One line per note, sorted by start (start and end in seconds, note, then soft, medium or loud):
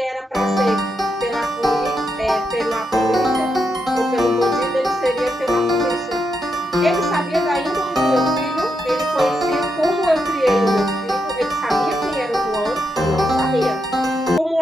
0.35 0.67 G2 medium
0.35 0.59 D5 medium
0.57 0.80 G4 medium
0.67 1.02 D4 soft
0.78 1.02 A#5 medium
0.99 1.23 G4 soft
1.21 1.44 A#5 soft
1.33 1.67 D4 soft
1.42 1.66 D5 soft
1.63 1.98 D3 medium
1.63 1.87 G4 medium
1.86 2.09 D5 soft
1.97 2.31 D4 soft
2.08 2.31 A#5 soft
2.28 2.52 G4 soft
2.50 2.73 A#5 soft
2.60 2.93 D4 soft
2.71 2.93 D5 soft
2.92 3.24 A2 medium
2.92 3.15 C5 medium
3.14 3.36 F#4 medium
3.25 3.58 C4 soft
3.35 3.57 C6 medium
3.55 3.78 F#4 soft
3.75 3.99 C6 soft
3.87 4.20 C4 soft
3.97 4.19 C5 soft
4.18 4.51 A#2 medium
4.18 4.42 D5 medium
4.42 4.65 G4 soft
4.52 4.86 D4 soft
4.62 4.85 A#5 medium
4.85 5.07 G4 soft
5.06 5.28 A#5 soft
5.18 5.49 D4 soft
5.27 5.47 D5 soft
5.48 5.79 A#2 medium
5.48 5.70 D5 medium
5.69 5.91 F4 medium
5.80 6.13 D4 soft
5.90 6.12 A#5 medium
6.11 6.33 F4 medium
6.33 6.54 A#5 soft
6.42 6.75 D4 soft
6.53 6.75 D5 soft
6.73 7.06 F3 soft
6.73 6.95 F4 medium
6.94 7.16 D5 medium
7.03 7.36 D4 soft
7.14 7.36 A#5 soft
7.35 7.57 F4 soft
7.55 7.77 A#5 medium
7.65 7.97 D4 soft
7.75 7.96 D5 medium
7.96 8.26 C3 medium
7.96 8.18 D#5 medium
8.16 8.25 D#4 medium
8.26 8.57 D#4 medium
8.37 8.59 A5 medium
8.58 8.80 D#4 medium
8.79 9.01 A5 medium
8.89 9.20 D#4 soft
8.99 9.20 D#5 medium
9.19 9.50 D3 medium
9.19 9.42 D5 medium
9.41 9.63 F4 medium
9.52 9.85 D4 soft
9.63 9.85 A#5 medium
9.83 10.06 F4 soft
10.03 10.26 A#5 medium
10.16 10.47 D4 medium
10.26 10.46 D5 medium
10.47 10.77 G2 medium
10.47 10.69 D5 medium
10.67 10.89 G4 medium
10.78 11.11 D4 medium
10.88 11.10 A#5 medium
11.09 11.31 G4 medium
11.30 11.52 A#5 medium
11.41 11.74 D4 soft
11.51 11.73 D5 medium
11.70 12.04 D3 medium
11.70 11.93 G4 medium
11.91 12.14 D5 medium
12.02 12.36 D4 medium
12.13 12.36 A#5 medium
12.34 12.57 G4 medium
12.54 12.77 A#5 medium
12.65 12.98 D4 soft
12.76 12.98 D5 medium
12.96 13.29 D#2 medium
12.96 13.20 C5 medium
13.19 13.42 G4 medium
13.29 13.64 C4 medium
13.39 13.63 A#5 medium
13.62 13.85 G4 medium
13.84 14.06 A#5 medium
13.93 14.25 C4 medium
14.04 14.25 C5 soft
14.27 14.38 F2 medium
14.27 14.38 C5 medium